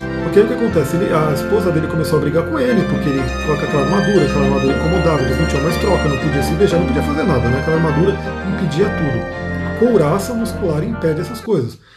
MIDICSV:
0, 0, Header, 1, 12, 480
1, 0, Start_track
1, 0, Key_signature, -2, "major"
1, 0, Tempo, 495868
1, 680, Time_signature, 4, 2, 24, 8
1, 4040, Tempo, 506329
1, 6920, Tempo, 528169
1, 10783, End_track
2, 0, Start_track
2, 0, Title_t, "Flute"
2, 0, Program_c, 0, 73
2, 0, Note_on_c, 0, 91, 57
2, 677, Note_off_c, 0, 91, 0
2, 683, Note_on_c, 0, 89, 71
2, 2559, Note_off_c, 0, 89, 0
2, 2591, Note_on_c, 0, 93, 76
2, 4478, Note_off_c, 0, 93, 0
2, 4517, Note_on_c, 0, 94, 80
2, 6124, Note_off_c, 0, 94, 0
2, 6425, Note_on_c, 0, 91, 81
2, 7825, Note_off_c, 0, 91, 0
2, 7865, Note_on_c, 0, 91, 66
2, 8356, Note_on_c, 0, 94, 67
2, 8370, Note_off_c, 0, 91, 0
2, 8838, Note_off_c, 0, 94, 0
2, 8843, Note_on_c, 0, 94, 69
2, 9319, Note_on_c, 0, 89, 59
2, 9333, Note_off_c, 0, 94, 0
2, 10052, Note_off_c, 0, 89, 0
2, 10298, Note_on_c, 0, 89, 42
2, 10515, Note_off_c, 0, 89, 0
2, 10783, End_track
3, 0, Start_track
3, 0, Title_t, "Violin section"
3, 0, Program_c, 1, 48
3, 94, Note_on_c, 1, 82, 81
3, 196, Note_on_c, 1, 81, 87
3, 205, Note_off_c, 1, 82, 0
3, 318, Note_off_c, 1, 81, 0
3, 330, Note_on_c, 1, 79, 79
3, 560, Note_off_c, 1, 79, 0
3, 562, Note_on_c, 1, 82, 91
3, 681, Note_off_c, 1, 82, 0
3, 695, Note_on_c, 1, 81, 76
3, 1876, Note_off_c, 1, 81, 0
3, 2587, Note_on_c, 1, 84, 96
3, 2703, Note_off_c, 1, 84, 0
3, 2710, Note_on_c, 1, 86, 87
3, 2953, Note_off_c, 1, 86, 0
3, 2965, Note_on_c, 1, 87, 95
3, 3072, Note_on_c, 1, 89, 113
3, 3078, Note_off_c, 1, 87, 0
3, 3194, Note_off_c, 1, 89, 0
3, 3194, Note_on_c, 1, 87, 113
3, 3436, Note_off_c, 1, 87, 0
3, 3436, Note_on_c, 1, 86, 98
3, 3537, Note_on_c, 1, 87, 110
3, 3557, Note_off_c, 1, 86, 0
3, 3781, Note_on_c, 1, 91, 112
3, 3789, Note_off_c, 1, 87, 0
3, 4018, Note_on_c, 1, 89, 120
3, 4032, Note_off_c, 1, 91, 0
3, 4148, Note_off_c, 1, 89, 0
3, 4151, Note_on_c, 1, 87, 105
3, 4390, Note_off_c, 1, 87, 0
3, 4401, Note_on_c, 1, 87, 103
3, 4505, Note_on_c, 1, 89, 102
3, 4517, Note_off_c, 1, 87, 0
3, 4986, Note_off_c, 1, 89, 0
3, 4995, Note_on_c, 1, 91, 113
3, 5112, Note_off_c, 1, 91, 0
3, 5117, Note_on_c, 1, 89, 117
3, 5348, Note_off_c, 1, 89, 0
3, 5357, Note_on_c, 1, 87, 109
3, 5474, Note_off_c, 1, 87, 0
3, 5478, Note_on_c, 1, 86, 123
3, 5595, Note_off_c, 1, 86, 0
3, 5603, Note_on_c, 1, 89, 112
3, 5840, Note_off_c, 1, 89, 0
3, 5841, Note_on_c, 1, 87, 112
3, 5956, Note_off_c, 1, 87, 0
3, 5959, Note_on_c, 1, 77, 115
3, 6075, Note_off_c, 1, 77, 0
3, 6078, Note_on_c, 1, 79, 106
3, 6313, Note_off_c, 1, 79, 0
3, 6337, Note_on_c, 1, 77, 97
3, 6382, Note_off_c, 1, 77, 0
3, 6448, Note_on_c, 1, 79, 106
3, 7146, Note_off_c, 1, 79, 0
3, 7162, Note_on_c, 1, 84, 103
3, 7394, Note_off_c, 1, 84, 0
3, 7402, Note_on_c, 1, 82, 99
3, 7515, Note_off_c, 1, 82, 0
3, 7517, Note_on_c, 1, 81, 92
3, 7747, Note_off_c, 1, 81, 0
3, 7759, Note_on_c, 1, 79, 89
3, 7864, Note_on_c, 1, 75, 90
3, 7874, Note_off_c, 1, 79, 0
3, 7987, Note_off_c, 1, 75, 0
3, 7989, Note_on_c, 1, 77, 81
3, 8234, Note_off_c, 1, 77, 0
3, 8238, Note_on_c, 1, 79, 90
3, 8339, Note_off_c, 1, 79, 0
3, 8350, Note_on_c, 1, 79, 90
3, 8832, Note_off_c, 1, 79, 0
3, 8848, Note_on_c, 1, 77, 73
3, 9811, Note_off_c, 1, 77, 0
3, 10783, End_track
4, 0, Start_track
4, 0, Title_t, "Clarinet"
4, 0, Program_c, 2, 71
4, 0, Note_on_c, 2, 72, 53
4, 680, Note_off_c, 2, 72, 0
4, 686, Note_on_c, 2, 72, 69
4, 2561, Note_off_c, 2, 72, 0
4, 2596, Note_on_c, 2, 75, 74
4, 4349, Note_off_c, 2, 75, 0
4, 4510, Note_on_c, 2, 74, 74
4, 6395, Note_off_c, 2, 74, 0
4, 6443, Note_on_c, 2, 72, 85
4, 7834, Note_off_c, 2, 72, 0
4, 7864, Note_on_c, 2, 72, 65
4, 8348, Note_on_c, 2, 74, 62
4, 8361, Note_off_c, 2, 72, 0
4, 8841, Note_off_c, 2, 74, 0
4, 8858, Note_on_c, 2, 74, 58
4, 9320, Note_on_c, 2, 72, 65
4, 9334, Note_off_c, 2, 74, 0
4, 10052, Note_off_c, 2, 72, 0
4, 10293, Note_on_c, 2, 62, 43
4, 10512, Note_off_c, 2, 62, 0
4, 10519, Note_on_c, 2, 69, 43
4, 10774, Note_off_c, 2, 69, 0
4, 10783, End_track
5, 0, Start_track
5, 0, Title_t, "Oboe"
5, 0, Program_c, 3, 68
5, 86, Note_on_c, 3, 70, 62
5, 201, Note_off_c, 3, 70, 0
5, 208, Note_on_c, 3, 69, 72
5, 260, Note_off_c, 3, 69, 0
5, 332, Note_on_c, 3, 67, 63
5, 557, Note_off_c, 3, 67, 0
5, 563, Note_on_c, 3, 70, 80
5, 690, Note_on_c, 3, 69, 67
5, 705, Note_off_c, 3, 70, 0
5, 1873, Note_off_c, 3, 69, 0
5, 2586, Note_on_c, 3, 72, 94
5, 2642, Note_off_c, 3, 72, 0
5, 2705, Note_on_c, 3, 74, 75
5, 2815, Note_off_c, 3, 74, 0
5, 2950, Note_on_c, 3, 75, 83
5, 3054, Note_off_c, 3, 75, 0
5, 3060, Note_on_c, 3, 77, 89
5, 3118, Note_off_c, 3, 77, 0
5, 3196, Note_on_c, 3, 75, 87
5, 3433, Note_on_c, 3, 74, 82
5, 3447, Note_off_c, 3, 75, 0
5, 3541, Note_on_c, 3, 75, 98
5, 3556, Note_off_c, 3, 74, 0
5, 3788, Note_off_c, 3, 75, 0
5, 3794, Note_on_c, 3, 79, 96
5, 4033, Note_off_c, 3, 79, 0
5, 4043, Note_on_c, 3, 77, 101
5, 4096, Note_off_c, 3, 77, 0
5, 4154, Note_on_c, 3, 75, 83
5, 4263, Note_off_c, 3, 75, 0
5, 4391, Note_on_c, 3, 75, 81
5, 4447, Note_off_c, 3, 75, 0
5, 4517, Note_on_c, 3, 77, 106
5, 4973, Note_off_c, 3, 77, 0
5, 4979, Note_on_c, 3, 79, 98
5, 5095, Note_off_c, 3, 79, 0
5, 5101, Note_on_c, 3, 77, 91
5, 5357, Note_on_c, 3, 75, 91
5, 5371, Note_off_c, 3, 77, 0
5, 5469, Note_on_c, 3, 74, 99
5, 5483, Note_off_c, 3, 75, 0
5, 5584, Note_on_c, 3, 77, 105
5, 5598, Note_off_c, 3, 74, 0
5, 5828, Note_on_c, 3, 75, 89
5, 5842, Note_off_c, 3, 77, 0
5, 5952, Note_off_c, 3, 75, 0
5, 5962, Note_on_c, 3, 65, 80
5, 6063, Note_off_c, 3, 65, 0
5, 6069, Note_on_c, 3, 67, 78
5, 6179, Note_off_c, 3, 67, 0
5, 6314, Note_on_c, 3, 65, 87
5, 6434, Note_on_c, 3, 67, 94
5, 6448, Note_off_c, 3, 65, 0
5, 7164, Note_on_c, 3, 72, 80
5, 7178, Note_off_c, 3, 67, 0
5, 7399, Note_on_c, 3, 70, 92
5, 7412, Note_off_c, 3, 72, 0
5, 7513, Note_off_c, 3, 70, 0
5, 7524, Note_on_c, 3, 69, 87
5, 7628, Note_off_c, 3, 69, 0
5, 7761, Note_on_c, 3, 67, 79
5, 7812, Note_off_c, 3, 67, 0
5, 7876, Note_on_c, 3, 63, 77
5, 7990, Note_off_c, 3, 63, 0
5, 8001, Note_on_c, 3, 65, 67
5, 8232, Note_off_c, 3, 65, 0
5, 8237, Note_on_c, 3, 67, 69
5, 8356, Note_off_c, 3, 67, 0
5, 8363, Note_on_c, 3, 67, 83
5, 8673, Note_off_c, 3, 67, 0
5, 8849, Note_on_c, 3, 65, 57
5, 9775, Note_off_c, 3, 65, 0
5, 10292, Note_on_c, 3, 62, 53
5, 10398, Note_off_c, 3, 62, 0
5, 10516, Note_on_c, 3, 69, 49
5, 10749, Note_on_c, 3, 67, 46
5, 10763, Note_off_c, 3, 69, 0
5, 10783, Note_off_c, 3, 67, 0
5, 10783, End_track
6, 0, Start_track
6, 0, Title_t, "Violin section"
6, 0, Program_c, 4, 48
6, 0, Note_on_c, 4, 60, 66
6, 0, Note_on_c, 4, 67, 70
6, 658, Note_off_c, 4, 60, 0
6, 670, Note_on_c, 4, 60, 69
6, 675, Note_on_c, 4, 65, 65
6, 680, Note_off_c, 4, 67, 0
6, 2553, Note_off_c, 4, 60, 0
6, 2556, Note_off_c, 4, 65, 0
6, 2596, Note_on_c, 4, 65, 67
6, 2598, Note_on_c, 4, 63, 74
6, 2674, Note_off_c, 4, 65, 0
6, 2676, Note_off_c, 4, 63, 0
6, 2835, Note_on_c, 4, 65, 65
6, 2836, Note_on_c, 4, 63, 68
6, 2913, Note_off_c, 4, 65, 0
6, 2914, Note_off_c, 4, 63, 0
6, 3073, Note_on_c, 4, 65, 70
6, 3074, Note_on_c, 4, 63, 72
6, 3151, Note_off_c, 4, 65, 0
6, 3152, Note_off_c, 4, 63, 0
6, 3322, Note_on_c, 4, 65, 65
6, 3323, Note_on_c, 4, 63, 68
6, 3399, Note_off_c, 4, 65, 0
6, 3401, Note_off_c, 4, 63, 0
6, 3552, Note_on_c, 4, 65, 79
6, 3554, Note_on_c, 4, 63, 71
6, 3630, Note_off_c, 4, 65, 0
6, 3632, Note_off_c, 4, 63, 0
6, 3805, Note_on_c, 4, 63, 66
6, 3805, Note_on_c, 4, 65, 60
6, 3882, Note_off_c, 4, 63, 0
6, 3883, Note_off_c, 4, 65, 0
6, 4032, Note_on_c, 4, 63, 69
6, 4036, Note_on_c, 4, 65, 73
6, 4108, Note_off_c, 4, 63, 0
6, 4112, Note_off_c, 4, 65, 0
6, 4277, Note_on_c, 4, 65, 71
6, 4282, Note_on_c, 4, 63, 70
6, 4352, Note_off_c, 4, 65, 0
6, 4358, Note_off_c, 4, 63, 0
6, 4507, Note_on_c, 4, 62, 69
6, 4515, Note_on_c, 4, 65, 79
6, 4583, Note_off_c, 4, 62, 0
6, 4591, Note_off_c, 4, 65, 0
6, 4751, Note_on_c, 4, 65, 66
6, 4755, Note_on_c, 4, 62, 68
6, 4827, Note_off_c, 4, 65, 0
6, 4831, Note_off_c, 4, 62, 0
6, 4994, Note_on_c, 4, 62, 77
6, 5000, Note_on_c, 4, 65, 67
6, 5069, Note_off_c, 4, 62, 0
6, 5076, Note_off_c, 4, 65, 0
6, 5236, Note_on_c, 4, 65, 70
6, 5245, Note_on_c, 4, 62, 68
6, 5312, Note_off_c, 4, 65, 0
6, 5321, Note_off_c, 4, 62, 0
6, 5484, Note_on_c, 4, 62, 81
6, 5490, Note_on_c, 4, 65, 72
6, 5559, Note_off_c, 4, 62, 0
6, 5566, Note_off_c, 4, 65, 0
6, 5728, Note_on_c, 4, 62, 68
6, 5729, Note_on_c, 4, 65, 70
6, 5804, Note_off_c, 4, 62, 0
6, 5804, Note_off_c, 4, 65, 0
6, 5960, Note_on_c, 4, 65, 68
6, 5963, Note_on_c, 4, 62, 61
6, 6036, Note_off_c, 4, 65, 0
6, 6039, Note_off_c, 4, 62, 0
6, 6204, Note_on_c, 4, 65, 69
6, 6206, Note_on_c, 4, 62, 69
6, 6279, Note_off_c, 4, 65, 0
6, 6282, Note_off_c, 4, 62, 0
6, 6434, Note_on_c, 4, 60, 76
6, 6435, Note_off_c, 4, 60, 0
6, 6435, Note_on_c, 4, 60, 83
6, 6511, Note_off_c, 4, 60, 0
6, 6678, Note_on_c, 4, 60, 63
6, 6681, Note_off_c, 4, 60, 0
6, 6681, Note_on_c, 4, 60, 69
6, 6757, Note_off_c, 4, 60, 0
6, 6915, Note_on_c, 4, 60, 73
6, 6917, Note_off_c, 4, 60, 0
6, 6917, Note_on_c, 4, 60, 65
6, 6990, Note_off_c, 4, 60, 0
6, 7154, Note_on_c, 4, 60, 72
6, 7156, Note_off_c, 4, 60, 0
6, 7156, Note_on_c, 4, 60, 66
6, 7229, Note_off_c, 4, 60, 0
6, 7385, Note_on_c, 4, 60, 65
6, 7391, Note_off_c, 4, 60, 0
6, 7391, Note_on_c, 4, 60, 72
6, 7463, Note_off_c, 4, 60, 0
6, 7625, Note_on_c, 4, 60, 57
6, 7628, Note_off_c, 4, 60, 0
6, 7628, Note_on_c, 4, 60, 54
6, 7701, Note_off_c, 4, 60, 0
6, 7865, Note_on_c, 4, 60, 62
6, 7938, Note_off_c, 4, 60, 0
6, 8098, Note_on_c, 4, 60, 57
6, 8100, Note_off_c, 4, 60, 0
6, 8100, Note_on_c, 4, 60, 66
6, 8172, Note_off_c, 4, 60, 0
6, 8345, Note_on_c, 4, 65, 58
6, 8350, Note_on_c, 4, 62, 62
6, 8417, Note_off_c, 4, 65, 0
6, 8422, Note_off_c, 4, 62, 0
6, 8588, Note_on_c, 4, 65, 52
6, 8589, Note_on_c, 4, 62, 61
6, 8661, Note_off_c, 4, 65, 0
6, 8662, Note_off_c, 4, 62, 0
6, 8832, Note_on_c, 4, 65, 62
6, 8839, Note_on_c, 4, 62, 62
6, 8905, Note_off_c, 4, 65, 0
6, 8911, Note_off_c, 4, 62, 0
6, 9078, Note_on_c, 4, 62, 56
6, 9083, Note_on_c, 4, 65, 60
6, 9151, Note_off_c, 4, 62, 0
6, 9156, Note_off_c, 4, 65, 0
6, 9324, Note_on_c, 4, 65, 61
6, 9327, Note_on_c, 4, 60, 60
6, 9396, Note_off_c, 4, 65, 0
6, 9399, Note_off_c, 4, 60, 0
6, 9561, Note_on_c, 4, 65, 53
6, 9562, Note_on_c, 4, 60, 58
6, 9633, Note_off_c, 4, 65, 0
6, 9635, Note_off_c, 4, 60, 0
6, 9794, Note_on_c, 4, 65, 54
6, 9798, Note_on_c, 4, 60, 55
6, 9866, Note_off_c, 4, 65, 0
6, 9871, Note_off_c, 4, 60, 0
6, 10040, Note_on_c, 4, 60, 54
6, 10041, Note_on_c, 4, 65, 61
6, 10113, Note_off_c, 4, 60, 0
6, 10114, Note_off_c, 4, 65, 0
6, 10783, End_track
7, 0, Start_track
7, 0, Title_t, "French horn section"
7, 0, Program_c, 5, 60
7, 0, Note_on_c, 5, 55, 62
7, 0, Note_on_c, 5, 64, 70
7, 639, Note_off_c, 5, 55, 0
7, 640, Note_off_c, 5, 64, 0
7, 681, Note_on_c, 5, 65, 87
7, 687, Note_on_c, 5, 57, 72
7, 2558, Note_off_c, 5, 57, 0
7, 2558, Note_off_c, 5, 65, 0
7, 2570, Note_on_c, 5, 57, 85
7, 2573, Note_on_c, 5, 65, 76
7, 2746, Note_off_c, 5, 57, 0
7, 2748, Note_off_c, 5, 65, 0
7, 3548, Note_on_c, 5, 57, 67
7, 3557, Note_on_c, 5, 65, 79
7, 3720, Note_off_c, 5, 57, 0
7, 3726, Note_off_c, 5, 65, 0
7, 4509, Note_on_c, 5, 65, 85
7, 4513, Note_on_c, 5, 58, 82
7, 4678, Note_off_c, 5, 65, 0
7, 4681, Note_off_c, 5, 58, 0
7, 5475, Note_on_c, 5, 58, 69
7, 5477, Note_on_c, 5, 65, 81
7, 5642, Note_off_c, 5, 58, 0
7, 5644, Note_off_c, 5, 65, 0
7, 6444, Note_on_c, 5, 55, 90
7, 6445, Note_on_c, 5, 60, 83
7, 6610, Note_off_c, 5, 55, 0
7, 6611, Note_off_c, 5, 60, 0
7, 7389, Note_on_c, 5, 60, 72
7, 7391, Note_on_c, 5, 55, 72
7, 7556, Note_off_c, 5, 55, 0
7, 7556, Note_off_c, 5, 60, 0
7, 8361, Note_on_c, 5, 58, 75
7, 8361, Note_on_c, 5, 62, 71
7, 8531, Note_off_c, 5, 58, 0
7, 8531, Note_off_c, 5, 62, 0
7, 9326, Note_on_c, 5, 57, 56
7, 9329, Note_on_c, 5, 60, 57
7, 9494, Note_off_c, 5, 57, 0
7, 9496, Note_off_c, 5, 60, 0
7, 10291, Note_on_c, 5, 50, 47
7, 10511, Note_off_c, 5, 50, 0
7, 10517, Note_on_c, 5, 57, 46
7, 10752, Note_on_c, 5, 55, 37
7, 10757, Note_off_c, 5, 57, 0
7, 10783, Note_off_c, 5, 55, 0
7, 10783, End_track
8, 0, Start_track
8, 0, Title_t, "Bassoon"
8, 0, Program_c, 6, 70
8, 0, Note_on_c, 6, 52, 71
8, 682, Note_off_c, 6, 52, 0
8, 688, Note_on_c, 6, 53, 76
8, 2562, Note_off_c, 6, 53, 0
8, 2595, Note_on_c, 6, 53, 77
8, 6279, Note_off_c, 6, 53, 0
8, 6440, Note_on_c, 6, 51, 89
8, 7833, Note_off_c, 6, 51, 0
8, 7861, Note_on_c, 6, 51, 72
8, 8362, Note_on_c, 6, 53, 69
8, 8376, Note_off_c, 6, 51, 0
8, 8846, Note_off_c, 6, 53, 0
8, 8851, Note_on_c, 6, 53, 55
8, 8958, Note_off_c, 6, 53, 0
8, 9089, Note_on_c, 6, 55, 54
8, 9323, Note_off_c, 6, 55, 0
8, 9327, Note_on_c, 6, 57, 67
8, 10041, Note_off_c, 6, 57, 0
8, 10297, Note_on_c, 6, 46, 48
8, 10686, Note_off_c, 6, 46, 0
8, 10783, End_track
9, 0, Start_track
9, 0, Title_t, "Viola section"
9, 0, Program_c, 7, 48
9, 0, Note_on_c, 7, 52, 66
9, 0, Note_on_c, 7, 55, 64
9, 682, Note_on_c, 7, 57, 73
9, 683, Note_off_c, 7, 55, 0
9, 684, Note_off_c, 7, 52, 0
9, 685, Note_on_c, 7, 53, 72
9, 2559, Note_off_c, 7, 57, 0
9, 2560, Note_off_c, 7, 53, 0
9, 2595, Note_on_c, 7, 53, 69
9, 2599, Note_on_c, 7, 57, 68
9, 2672, Note_off_c, 7, 53, 0
9, 2677, Note_off_c, 7, 57, 0
9, 2834, Note_on_c, 7, 57, 66
9, 2836, Note_on_c, 7, 53, 59
9, 2911, Note_off_c, 7, 57, 0
9, 2914, Note_off_c, 7, 53, 0
9, 3070, Note_on_c, 7, 53, 75
9, 3070, Note_on_c, 7, 57, 71
9, 3147, Note_off_c, 7, 53, 0
9, 3147, Note_off_c, 7, 57, 0
9, 3310, Note_on_c, 7, 57, 62
9, 3317, Note_on_c, 7, 53, 62
9, 3388, Note_off_c, 7, 57, 0
9, 3395, Note_off_c, 7, 53, 0
9, 3559, Note_on_c, 7, 53, 74
9, 3559, Note_on_c, 7, 57, 78
9, 3636, Note_off_c, 7, 53, 0
9, 3637, Note_off_c, 7, 57, 0
9, 3792, Note_on_c, 7, 57, 69
9, 3796, Note_on_c, 7, 53, 61
9, 3870, Note_off_c, 7, 57, 0
9, 3873, Note_off_c, 7, 53, 0
9, 4036, Note_on_c, 7, 53, 65
9, 4039, Note_on_c, 7, 57, 68
9, 4112, Note_off_c, 7, 53, 0
9, 4115, Note_off_c, 7, 57, 0
9, 4264, Note_on_c, 7, 57, 67
9, 4266, Note_on_c, 7, 53, 61
9, 4340, Note_off_c, 7, 57, 0
9, 4342, Note_off_c, 7, 53, 0
9, 4510, Note_on_c, 7, 53, 75
9, 4515, Note_on_c, 7, 58, 69
9, 4586, Note_off_c, 7, 53, 0
9, 4591, Note_off_c, 7, 58, 0
9, 4747, Note_on_c, 7, 58, 76
9, 4751, Note_on_c, 7, 53, 69
9, 4823, Note_off_c, 7, 58, 0
9, 4827, Note_off_c, 7, 53, 0
9, 4985, Note_on_c, 7, 53, 69
9, 4991, Note_on_c, 7, 58, 77
9, 5061, Note_off_c, 7, 53, 0
9, 5067, Note_off_c, 7, 58, 0
9, 5217, Note_on_c, 7, 58, 65
9, 5219, Note_on_c, 7, 53, 68
9, 5293, Note_off_c, 7, 58, 0
9, 5295, Note_off_c, 7, 53, 0
9, 5457, Note_on_c, 7, 58, 74
9, 5459, Note_on_c, 7, 53, 81
9, 5533, Note_off_c, 7, 58, 0
9, 5535, Note_off_c, 7, 53, 0
9, 5703, Note_on_c, 7, 53, 64
9, 5706, Note_on_c, 7, 58, 70
9, 5779, Note_off_c, 7, 53, 0
9, 5782, Note_off_c, 7, 58, 0
9, 5945, Note_on_c, 7, 58, 67
9, 5946, Note_on_c, 7, 53, 65
9, 6021, Note_off_c, 7, 58, 0
9, 6022, Note_off_c, 7, 53, 0
9, 6191, Note_on_c, 7, 53, 67
9, 6193, Note_on_c, 7, 58, 63
9, 6267, Note_off_c, 7, 53, 0
9, 6268, Note_off_c, 7, 58, 0
9, 6439, Note_on_c, 7, 55, 71
9, 6441, Note_on_c, 7, 51, 73
9, 6515, Note_off_c, 7, 55, 0
9, 6517, Note_off_c, 7, 51, 0
9, 6680, Note_on_c, 7, 55, 64
9, 6681, Note_on_c, 7, 51, 69
9, 6756, Note_off_c, 7, 51, 0
9, 6756, Note_off_c, 7, 55, 0
9, 6921, Note_on_c, 7, 55, 70
9, 6922, Note_on_c, 7, 51, 66
9, 6993, Note_off_c, 7, 55, 0
9, 6995, Note_off_c, 7, 51, 0
9, 7149, Note_on_c, 7, 55, 58
9, 7153, Note_on_c, 7, 51, 61
9, 7222, Note_off_c, 7, 55, 0
9, 7226, Note_off_c, 7, 51, 0
9, 7397, Note_on_c, 7, 51, 77
9, 7398, Note_on_c, 7, 55, 71
9, 7470, Note_off_c, 7, 51, 0
9, 7470, Note_off_c, 7, 55, 0
9, 7630, Note_on_c, 7, 55, 61
9, 7631, Note_on_c, 7, 51, 54
9, 7702, Note_off_c, 7, 55, 0
9, 7703, Note_off_c, 7, 51, 0
9, 7869, Note_on_c, 7, 51, 62
9, 7869, Note_on_c, 7, 55, 64
9, 7942, Note_off_c, 7, 51, 0
9, 7942, Note_off_c, 7, 55, 0
9, 8109, Note_on_c, 7, 51, 60
9, 8112, Note_on_c, 7, 55, 61
9, 8182, Note_off_c, 7, 51, 0
9, 8185, Note_off_c, 7, 55, 0
9, 8358, Note_on_c, 7, 58, 64
9, 8361, Note_on_c, 7, 50, 65
9, 8430, Note_off_c, 7, 58, 0
9, 8433, Note_off_c, 7, 50, 0
9, 8595, Note_on_c, 7, 58, 53
9, 8599, Note_on_c, 7, 50, 56
9, 8667, Note_off_c, 7, 58, 0
9, 8672, Note_off_c, 7, 50, 0
9, 8833, Note_on_c, 7, 50, 83
9, 9524, Note_off_c, 7, 50, 0
9, 9564, Note_on_c, 7, 55, 68
9, 9637, Note_off_c, 7, 55, 0
9, 9810, Note_on_c, 7, 53, 68
9, 9930, Note_off_c, 7, 53, 0
9, 9931, Note_on_c, 7, 51, 75
9, 10004, Note_off_c, 7, 51, 0
9, 10179, Note_on_c, 7, 50, 59
9, 10294, Note_off_c, 7, 50, 0
9, 10783, End_track
10, 0, Start_track
10, 0, Title_t, "Timpani"
10, 0, Program_c, 8, 47
10, 681, Note_on_c, 8, 41, 74
10, 1355, Note_off_c, 8, 41, 0
10, 10783, End_track
11, 0, Start_track
11, 0, Title_t, "Cello section"
11, 0, Program_c, 10, 48
11, 0, Note_on_c, 10, 36, 67
11, 672, Note_on_c, 10, 41, 70
11, 677, Note_off_c, 10, 36, 0
11, 2554, Note_off_c, 10, 41, 0
11, 2590, Note_on_c, 10, 36, 81
11, 3016, Note_off_c, 10, 36, 0
11, 3069, Note_on_c, 10, 36, 92
11, 3497, Note_off_c, 10, 36, 0
11, 3553, Note_on_c, 10, 36, 81
11, 3981, Note_off_c, 10, 36, 0
11, 4031, Note_on_c, 10, 36, 80
11, 4457, Note_off_c, 10, 36, 0
11, 4510, Note_on_c, 10, 38, 89
11, 4932, Note_off_c, 10, 38, 0
11, 4988, Note_on_c, 10, 38, 91
11, 5411, Note_off_c, 10, 38, 0
11, 5467, Note_on_c, 10, 38, 89
11, 5897, Note_off_c, 10, 38, 0
11, 5948, Note_on_c, 10, 38, 75
11, 6377, Note_off_c, 10, 38, 0
11, 6427, Note_on_c, 10, 39, 86
11, 6859, Note_off_c, 10, 39, 0
11, 6914, Note_on_c, 10, 39, 84
11, 7331, Note_off_c, 10, 39, 0
11, 7384, Note_on_c, 10, 39, 82
11, 7808, Note_off_c, 10, 39, 0
11, 7870, Note_on_c, 10, 39, 77
11, 8300, Note_off_c, 10, 39, 0
11, 8356, Note_on_c, 10, 41, 73
11, 8788, Note_off_c, 10, 41, 0
11, 8846, Note_on_c, 10, 41, 83
11, 9269, Note_off_c, 10, 41, 0
11, 9329, Note_on_c, 10, 41, 68
11, 9755, Note_off_c, 10, 41, 0
11, 9809, Note_on_c, 10, 41, 62
11, 10238, Note_off_c, 10, 41, 0
11, 10783, End_track
12, 0, Start_track
12, 0, Title_t, "Double bass section"
12, 0, Program_c, 11, 48
12, 0, Note_on_c, 11, 36, 63
12, 680, Note_off_c, 11, 36, 0
12, 684, Note_on_c, 11, 29, 73
12, 2560, Note_off_c, 11, 29, 0
12, 2597, Note_on_c, 11, 36, 91
12, 3019, Note_off_c, 11, 36, 0
12, 3077, Note_on_c, 11, 36, 82
12, 3501, Note_off_c, 11, 36, 0
12, 3558, Note_on_c, 11, 36, 82
12, 3984, Note_off_c, 11, 36, 0
12, 4056, Note_on_c, 11, 36, 87
12, 4470, Note_off_c, 11, 36, 0
12, 4527, Note_on_c, 11, 38, 93
12, 4941, Note_off_c, 11, 38, 0
12, 5001, Note_on_c, 11, 38, 93
12, 5417, Note_off_c, 11, 38, 0
12, 5475, Note_on_c, 11, 38, 100
12, 5900, Note_off_c, 11, 38, 0
12, 5957, Note_on_c, 11, 38, 92
12, 6382, Note_off_c, 11, 38, 0
12, 6447, Note_on_c, 11, 39, 83
12, 6869, Note_off_c, 11, 39, 0
12, 6922, Note_on_c, 11, 39, 73
12, 7335, Note_off_c, 11, 39, 0
12, 7401, Note_on_c, 11, 39, 79
12, 7816, Note_off_c, 11, 39, 0
12, 7873, Note_on_c, 11, 39, 78
12, 8301, Note_off_c, 11, 39, 0
12, 8361, Note_on_c, 11, 29, 83
12, 8790, Note_off_c, 11, 29, 0
12, 8849, Note_on_c, 11, 29, 73
12, 9270, Note_off_c, 11, 29, 0
12, 9323, Note_on_c, 11, 29, 70
12, 9751, Note_off_c, 11, 29, 0
12, 9811, Note_on_c, 11, 29, 78
12, 10239, Note_off_c, 11, 29, 0
12, 10783, End_track
0, 0, End_of_file